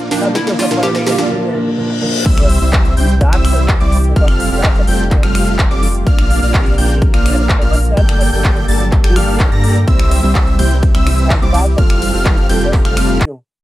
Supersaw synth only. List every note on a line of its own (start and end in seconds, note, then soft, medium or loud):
0.11 0.28 A#3 medium
0.11 0.28 D4 medium
0.11 0.28 F4 medium
0.11 0.28 D5 medium
0.11 0.28 G5 medium
0.35 0.68 A#3 medium
0.35 0.68 D4 medium
0.35 0.68 F4 medium
0.35 0.68 D5 medium
0.35 0.68 F5 loud
0.71 0.81 A#3 medium
0.71 0.81 D4 medium
0.71 0.81 F4 medium
0.71 0.81 D5 medium
0.71 0.81 F5 medium
0.83 1.16 A#3 medium
0.83 1.16 D4 medium
0.83 1.16 F4 medium
0.83 1.16 D5 medium
0.83 1.16 F5 loud
1.18 1.29 A#3 medium
1.18 1.29 D4 medium
1.18 1.29 F4 medium
1.18 1.28 D5 medium
1.18 1.29 F5 medium
2.26 2.59 G3 loud
2.26 2.58 C4 medium
2.26 2.59 E4 medium
2.26 2.59 C5 medium
2.26 2.58 E5 loud
2.61 2.94 G3 medium
2.61 2.94 C4 medium
2.61 2.94 E4 medium
2.61 2.94 C5 medium
2.61 2.94 E5 medium
2.97 3.14 G3 medium
2.97 3.14 C4 medium
2.97 3.14 E4 medium
2.97 3.14 C5 medium
2.97 3.14 G5 medium
3.33 3.66 G3 medium
3.33 3.66 C4 medium
3.33 3.66 E4 medium
3.33 3.66 C5 medium
3.33 3.66 E5 medium
3.80 3.97 G3 medium
3.80 3.97 C4 medium
3.80 3.97 E4 medium
3.80 3.97 C5 medium
3.80 3.97 D5 loud
4.16 4.49 G3 medium
4.16 4.49 C4 medium
4.16 4.49 F4 medium
4.16 4.49 A4 medium
4.16 4.49 F5 loud
4.52 4.85 G3 medium
4.52 4.85 C4 medium
4.52 4.85 F4 medium
4.52 4.85 A4 medium
4.52 4.85 F5 medium
4.88 5.04 G3 medium
4.88 5.04 C4 medium
4.88 5.04 F4 medium
4.88 5.04 A4 medium
4.88 5.04 G5 medium
5.23 5.56 G3 medium
5.23 5.56 C4 medium
5.23 5.56 F4 medium
5.23 5.56 A4 medium
5.23 5.56 F5 loud
5.71 5.87 G3 medium
5.71 5.87 C4 medium
5.71 5.87 F4 medium
5.71 5.87 A4 medium
5.71 5.87 D5 loud
6.07 6.40 A#3 medium
6.07 6.39 D4 medium
6.07 6.40 F4 medium
6.07 6.39 D5 medium
6.07 6.40 F5 loud
6.42 6.75 A#3 medium
6.42 6.75 D4 medium
6.42 6.75 F4 medium
6.42 6.75 D5 medium
6.42 6.75 F5 medium
6.78 6.95 A#3 medium
6.78 6.95 D4 medium
6.78 6.95 F4 medium
6.78 6.95 D5 medium
6.78 6.94 G5 medium
7.14 7.47 A#3 medium
7.14 7.47 D4 medium
7.14 7.47 F4 medium
7.14 7.47 D5 medium
7.14 7.47 F5 loud
7.61 7.78 A#3 medium
7.61 7.78 D4 medium
7.61 7.78 F4 medium
7.61 7.78 D5 medium
7.61 7.78 F5 loud
7.97 8.30 A#3 loud
7.97 8.30 G4 medium
7.97 8.30 A4 medium
7.97 8.30 D5 medium
7.97 8.30 G5 loud
8.33 8.66 A#3 medium
8.33 8.66 G4 medium
8.33 8.66 A4 medium
8.33 8.66 D5 medium
8.33 8.66 G5 medium
8.68 8.85 A#3 medium
8.68 8.85 G4 medium
8.68 8.85 A4 medium
8.68 8.85 D5 medium
8.68 8.85 A5 medium
9.04 9.14 A#3 medium
9.04 9.14 G4 medium
9.04 9.14 A4 medium
9.04 9.14 D5 medium
9.04 9.14 G5 loud
9.16 9.49 A#3 medium
9.16 9.49 G4 medium
9.16 9.49 A4 medium
9.16 9.49 D5 medium
9.16 9.49 F5 medium
9.52 9.78 A#3 medium
9.52 9.78 G4 medium
9.52 9.78 A4 medium
9.52 9.78 D5 medium
9.52 9.78 A#5 loud
9.87 10.20 G3 medium
9.87 10.20 C4 medium
9.87 10.20 E4 medium
9.87 10.20 C5 medium
9.87 10.20 E5 loud
10.23 10.56 G3 medium
10.23 10.56 C4 medium
10.23 10.56 E4 medium
10.23 10.56 C5 medium
10.23 10.56 E5 medium
10.59 10.75 G3 medium
10.59 10.75 C4 medium
10.59 10.75 E4 medium
10.59 10.75 C5 medium
10.59 10.75 G5 medium
10.95 11.28 G3 medium
10.95 11.28 C4 medium
10.95 11.28 E4 medium
10.95 11.28 C5 medium
10.95 11.28 E5 medium
11.42 11.59 G3 medium
11.42 11.59 C4 medium
11.42 11.59 E4 medium
11.42 11.59 C5 medium
11.42 11.59 D5 loud
11.78 12.11 G3 loud
11.78 12.11 C4 medium
11.78 12.11 F4 medium
11.78 12.11 A4 medium
11.78 12.11 F5 loud
12.14 12.47 G3 medium
12.14 12.47 C4 medium
12.14 12.47 F4 medium
12.14 12.47 A4 medium
12.14 12.47 F5 loud
12.50 12.66 G3 medium
12.50 12.66 C4 medium
12.50 12.66 F4 medium
12.50 12.66 A4 medium
12.50 12.66 G5 medium
12.85 13.18 G3 medium
12.85 13.18 C4 medium
12.85 13.18 F4 medium
12.85 13.18 A4 medium
12.85 13.18 F5 loud